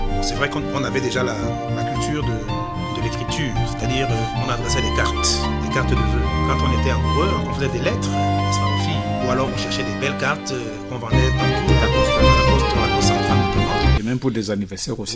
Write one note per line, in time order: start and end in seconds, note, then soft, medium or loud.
0.00 1.35 D4 soft
0.00 1.36 G4 soft
0.00 1.37 A#4 soft
0.07 0.15 G1 soft
0.07 0.15 G2 soft
0.07 0.32 G2 soft
0.07 0.32 D4 soft
0.07 0.33 G4 soft
0.07 0.34 A#4 soft
0.07 0.34 F5 medium
0.34 0.42 G1 soft
0.34 0.42 G2 soft
0.34 0.58 G2 soft
0.34 0.60 D4 soft
0.34 0.60 G4 soft
0.34 0.61 A#4 soft
0.34 0.43 D#5 medium
0.61 0.69 G1 soft
0.61 0.69 G2 soft
0.61 0.85 G2 soft
0.61 0.87 D4 soft
0.61 0.87 G4 soft
0.61 0.88 A#4 soft
0.61 0.87 D5 medium
0.87 0.95 G1 soft
0.87 0.95 G2 soft
0.87 1.12 G2 soft
0.87 1.13 D4 soft
0.87 1.14 G4 soft
0.87 1.43 A#4 medium
0.87 1.14 A#4 soft
1.14 1.22 G1 soft
1.14 1.22 G2 soft
1.14 1.39 G2 soft
1.14 1.41 D4 soft
1.14 1.41 G4 soft
1.14 1.41 A#4 soft
1.37 2.43 D4 soft
1.37 2.44 F4 soft
1.37 2.44 A#4 soft
1.41 1.50 A#1 soft
1.41 1.65 A#2 soft
1.41 1.50 A#2 medium
1.41 1.67 D4 soft
1.41 1.67 F4 soft
1.41 1.67 A#4 soft
1.41 1.70 D5 medium
1.68 1.76 A#1 soft
1.68 1.76 A#2 soft
1.68 1.92 A#2 soft
1.68 1.93 D4 soft
1.68 1.94 F4 soft
1.68 1.94 A#4 soft
1.68 1.94 F5 medium
1.95 2.03 A#1 soft
1.95 2.03 A#2 soft
1.95 2.19 A#2 soft
1.95 2.21 D4 soft
1.95 2.20 F4 soft
1.95 2.21 A#4 soft
1.95 2.03 C6 medium
2.21 2.30 A#1 soft
2.21 2.29 A#2 soft
2.21 2.46 A#2 soft
2.21 2.48 D4 soft
2.21 2.48 F4 soft
2.21 2.48 A#4 soft
2.21 2.30 A#5 medium
2.44 2.98 D#4 soft
2.44 2.97 F4 soft
2.44 2.99 C5 soft
2.48 2.56 F1 soft
2.48 2.56 F2 soft
2.48 2.72 F2 soft
2.48 2.74 D#4 soft
2.48 2.75 F4 soft
2.48 2.73 C5 soft
2.48 2.56 A5 medium
2.75 2.83 F1 soft
2.75 2.99 F2 soft
2.75 2.83 F2 soft
2.75 3.01 D#4 soft
2.75 3.01 F4 soft
2.75 3.01 C5 soft
2.75 3.01 C6 medium
2.97 4.56 D4 soft
2.97 4.57 F4 soft
2.97 4.58 D5 soft
3.01 3.10 A#1 soft
3.01 3.10 A#2 soft
3.01 3.26 A#2 soft
3.01 3.28 D4 soft
3.01 3.28 F4 soft
3.01 3.27 D5 medium
3.01 3.09 A#5 medium
3.28 3.37 A#1 soft
3.28 3.36 A#2 soft
3.28 3.53 A#2 soft
3.28 3.54 D4 soft
3.28 3.55 F4 soft
3.28 3.54 D5 soft
3.28 3.36 A5 medium
3.55 3.63 A#1 soft
3.55 3.63 A#2 soft
3.55 3.80 A#2 soft
3.55 3.80 D4 soft
3.55 3.82 F4 soft
3.55 3.80 D5 soft
3.55 3.63 G5 medium
3.81 3.90 A#1 soft
3.81 3.90 A#2 soft
3.81 4.06 A#2 soft
3.81 4.07 D4 soft
3.81 4.09 F4 soft
3.81 4.07 D5 soft
3.81 4.10 F5 medium
4.08 4.17 A#1 medium
4.08 4.17 A#2 soft
4.08 4.33 A#2 soft
4.08 4.34 D4 soft
4.08 4.35 F4 soft
4.08 4.34 D5 soft
4.08 4.37 G5 medium
4.35 4.43 A#1 soft
4.35 4.43 A#2 medium
4.35 4.60 A#2 soft
4.35 4.62 D4 soft
4.35 4.62 F4 soft
4.35 4.61 D5 soft
4.35 4.62 A5 medium
4.58 5.64 D4 soft
4.58 5.65 G4 soft
4.58 5.65 F5 soft
4.62 5.65 D2 soft
4.62 5.66 D2 medium
4.62 5.66 F4 medium
4.62 7.27 G4 medium
4.62 5.66 D5 medium
4.62 4.91 B5 medium
4.89 5.16 C6 medium
5.16 5.24 D6 medium
5.43 5.51 B5 medium
5.65 6.18 D#4 soft
5.65 7.31 D#4 soft
5.65 6.19 G4 soft
5.65 6.21 D#5 soft
5.69 6.24 C2 medium
5.69 6.22 D#5 medium
5.69 5.79 C6 medium
5.96 6.04 D6 medium
6.19 7.26 D#4 soft
6.19 7.26 G4 soft
6.19 7.27 C5 soft
6.19 7.85 C5 medium
6.23 7.27 D#2 soft
6.23 7.29 D#2 medium
6.23 6.79 C6 medium
6.77 7.03 A#5 medium
7.04 7.30 C6 medium
7.26 7.79 D4 soft
7.26 7.81 G#4 soft
7.26 7.83 C5 soft
7.30 7.85 F1 medium
7.30 7.81 F2 soft
7.30 7.85 F2 medium
7.30 8.93 D4 medium
7.30 7.85 G#4 medium
7.80 8.88 D4 soft
7.80 8.88 F4 soft
7.80 8.89 B4 soft
7.84 8.91 G1 medium
7.84 8.91 G2 medium
7.84 8.89 G2 soft
7.84 8.93 F4 medium
7.84 8.93 B4 medium
7.84 7.92 D5 medium
8.11 8.40 F5 medium
8.38 8.67 C6 medium
8.66 8.81 B5 medium
8.79 8.94 G5 medium
8.87 9.43 G#3 soft
8.87 9.44 C4 soft
8.87 9.42 D#4 soft
8.91 9.47 G#1 medium
8.91 9.47 G#2 medium
8.91 9.44 G#2 soft
8.91 9.48 C4 soft
8.91 9.48 D#4 medium
8.91 9.44 C5 soft
8.91 9.47 C5 medium
8.91 9.22 F5 medium
9.20 9.34 D#5 medium
9.34 9.49 C5 medium
9.43 11.06 D4 soft
9.43 11.07 B4 soft
9.43 10.89 B4 medium
9.47 10.92 G1 soft
9.47 10.88 G2 soft
9.47 10.92 G2 medium
9.47 10.92 D4 medium
9.47 10.89 G4 soft
9.47 10.04 D#5 medium
10.03 10.85 D5 medium
11.11 11.20 C2 medium
11.11 11.37 C3 medium
11.11 11.20 C3 medium
11.11 11.20 D#4 medium
11.11 11.21 D#4 medium
11.11 11.37 D#5 loud
11.26 11.48 D#4 medium
11.38 11.48 C2 medium
11.38 11.48 C3 medium
11.38 11.64 C3 medium
11.38 11.62 C4 medium
11.38 11.47 D#4 medium
11.38 11.45 G4 medium
11.38 11.53 G4 medium
11.38 11.52 G5 medium
11.53 11.75 D#4 soft
11.53 11.67 G#4 medium
11.53 11.59 G#4 medium
11.53 11.66 G#5 medium
11.66 11.74 C2 medium
11.66 11.91 C3 medium
11.66 11.74 C3 medium
11.66 11.75 D#4 medium
11.66 11.88 G4 medium
11.66 11.93 A#4 medium
11.66 11.93 A#5 loud
11.80 12.02 D#4 medium
11.93 12.02 C2 medium
11.93 12.02 C3 medium
11.93 12.18 C3 medium
11.93 12.16 C4 medium
11.93 12.02 D#4 medium
11.93 12.07 C5 medium
11.93 12.06 C5 medium
11.93 12.07 C6 loud
12.07 12.29 D#4 medium
12.07 12.21 D5 medium
12.07 12.20 D5 medium
12.07 12.21 D6 loud
12.20 12.29 C2 medium
12.20 12.45 C3 medium
12.20 12.29 C3 medium
12.20 12.29 D#4 medium
12.20 12.42 G4 medium
12.20 12.48 C5 medium
12.20 12.49 C5 loud
12.20 12.47 C6 loud
12.47 12.55 C2 medium
12.47 12.73 C3 medium
12.47 12.56 C3 medium
12.47 12.56 D#4 medium
12.47 12.60 A#4 medium
12.47 12.62 A#4 medium
12.47 12.70 C5 medium
12.47 12.53 A#5 medium
12.61 12.75 D#4 medium
12.61 12.75 G#4 medium
12.61 12.75 G#5 medium
12.73 12.82 G1 medium
12.73 12.83 G2 medium
12.73 13.00 G2 medium
12.73 12.83 F4 medium
12.73 13.02 G4 medium
12.73 13.04 G4 medium
12.73 13.01 G5 loud
12.89 13.10 D4 medium
13.01 13.10 G1 medium
13.01 13.26 G2 medium
13.01 13.11 G2 medium
13.01 13.24 B3 medium
13.01 13.15 F4 medium
13.01 13.18 F4 medium
13.01 13.10 F4 medium
13.01 13.15 F5 medium
13.15 13.37 D4 soft
13.15 13.29 G#4 medium
13.15 13.32 G#4 medium
13.15 13.29 G#5 loud
13.28 13.36 G1 medium
13.28 13.53 G2 medium
13.28 13.37 G2 medium
13.28 13.50 F4 medium
13.28 13.38 F4 medium
13.28 13.56 G4 medium
13.28 13.58 G4 medium
13.28 13.56 G5 medium
13.42 13.64 D4 medium
13.55 13.64 G1 medium
13.55 13.80 G2 medium
13.55 13.64 G2 medium
13.55 13.77 B3 medium
13.55 13.69 F4 medium
13.55 13.64 F4 medium
13.55 13.62 F4 medium
13.55 13.69 F5 loud
13.69 13.83 D4 medium
13.69 13.85 G#4 medium
13.69 13.83 G#4 medium
13.69 13.83 G#5 loud
13.83 13.91 C2 medium
13.83 13.98 C3 medium
13.83 13.91 C3 medium
13.83 13.91 D#4 medium
13.83 13.88 G4 medium
13.83 13.98 G4 medium
13.83 13.96 G5 loud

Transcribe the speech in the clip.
Bon, c'est vrai qu'on on avait déjà la, la culture de de l'écriture, c'est-à-dire euh, on adressait des cartes, des cartes de vœux. Quand on était amoureux, on faisait des lettres, n'est-ce pas, aux filles. Ou alors on cherchait des belles cartes euh, qu'on vendait partout, Des là, cartes postales, à ouais. la poste, à la poste centrale notamment. Et même pour des anniversaires aussi.